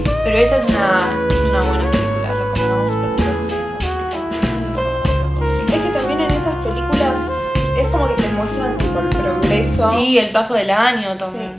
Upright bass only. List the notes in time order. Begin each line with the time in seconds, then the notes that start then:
0.06 A1
0.57 muted upright bass stroke
0.69 E2
1.31 C#2
1.94 G#1
2.56 A1
3.06 muted upright bass stroke
3.18 E2
3.80 D#2
4.43 B1
5.05 C#2
5.55 muted upright bass stroke
5.67 G#1
6.30 C2
6.92 D#2
7.43 muted upright bass stroke
7.56 C#2
8.05 muted upright bass stroke
8.17 G#1
8.80 C2
9.43 C#2
9.74 F2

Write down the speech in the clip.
Pero esa es una, es una buena película. Recomendamos, por ejemplo, comedias románticas. Sí. Recomendamos Love Rosie. Es que también en esas películas, es como que te muestran tipo el progreso. Sí, el paso del año Sí, también.